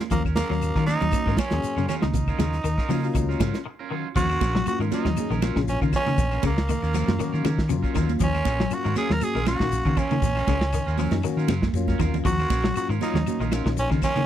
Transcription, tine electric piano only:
0.10 F#3 A#3 C#4 F4
0.35 F#3 A#3 C#4 G#4
0.49 F#3 A#3 C#4 F#4
1.12 F#3 A#3 C#4 F#4
1.51 F#3 A#3 C#4 G#4
2.89 F#3 A#3 C#4 F4
3.04 F#3 A#3 C#4 F4
4.67 F#3 A#3 C#4 F4
4.91 F#3 A#3 C#4 F4
5.18 F#3 A#3 C#4 G#4
5.42 F#3 A#3 C#4 F4
7.07 F#3 A#3 C#4 F4
7.18 F#3 A#3 C#4 F#4
7.69 F#3 A#3 C#4 F4
8.71 F#3 A#3 C#4 F4
8.96 F#3 A#3 C#4 G#4
9.21 F#3 A#3 C#4 F#4
9.46 F#3 A#3 C#4 F5
11.12 F#3 A#3 C#4 D#4
11.24 F#3 A#3 C#4 F#4
11.75 F#3 A#3 C#4 F4
12.75 F#3 A#3 C#4 F4
13.01 F#3 A#3 C#4 F4
13.27 F#3 A#3 C#4 F#4
13.52 F#3 A#3 C#4 D#4

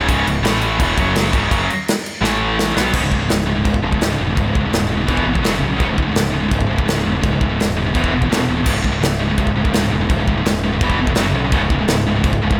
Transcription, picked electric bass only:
0.09 C#1
0.26 C#1
0.43 A1
0.80 E1
0.97 F#1
1.33 C#1
1.51 F#1
2.21 A1
2.76 B1
2.93 C#1
3.12 C#1
3.31 C#1
3.65 C#1
3.82 C#1
4.01 C#1
4.19 E1
4.37 C#1
4.55 C#1
4.73 D#1
5.08 E1
5.26 G#1
5.44 F#1
5.62 B1
5.80 C#1
5.98 C#1
6.15 C#1
6.51 C#1
6.69 C#1
6.87 C#1
7.06 E1
7.23 C#1
7.41 C#1
7.61 D#1
7.95 E1
8.12 E1
8.30 E1
8.49 D#1
8.66 C#1
8.85 C#1
9.01 C#1
9.38 C#1
9.56 C#1
9.74 C#1
9.91 E1
10.09 C#1
10.27 C#1
10.45 D#1
10.81 E1
10.98 F1
11.16 F#1
11.33 B1
11.52 C#1
11.70 C#1
11.87 C#1
12.23 C#1
12.43 C#1

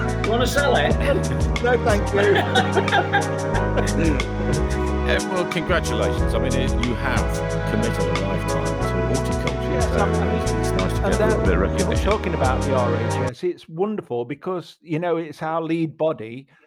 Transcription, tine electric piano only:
Already playing: B3 F#4 A4 D#5 E5
0.56 B3 F#4 A4 E5
0.87 D#3 D#4
0.91 G4 C#5
1.86 D#3 D#4
1.91 G4 C5
3.19 D#3 D#4 G4 C#5
3.50 G#3 D#4
3.55 F#4 B4
4.49 G#3 D#4
4.54 F#4 G#4
5.83 G#3 D#4 F#4 B4
6.14 E3 E4
6.18 G#4 C#5
7.13 E3 E4
7.18 G#4 B4
8.46 E3 E4 G#4 C#5
8.78 B3 F#4
8.82 A4 E5
9.77 B3 F#4
9.81 A4 D#5
11.10 B3 F#4 A4 E5
11.42 D#3 D#4
11.46 G4 C#5
12.40 D#3 D#4
12.45 G4 C5

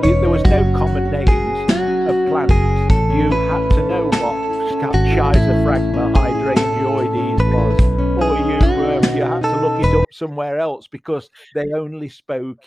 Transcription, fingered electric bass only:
0.05 E1
0.45 F#1
2.49 F#1
2.90 A1
4.94 G#1
5.34 A1
7.38 A1
7.79 B1
9.83 E1

